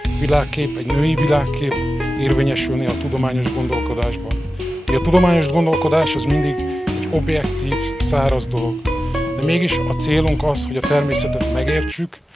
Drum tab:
CC |x-------------|--------------|--------------|
HH |-xxxxxxxxxxxxx|xxxxxxxxxxxxxx|xxxxxxxxxxxxxx|
SD |----------o-o-|--o-------o-o-|---o------o-o-|
BD |oo-o----o-----|oo-o----o-----|oo-o----o-----|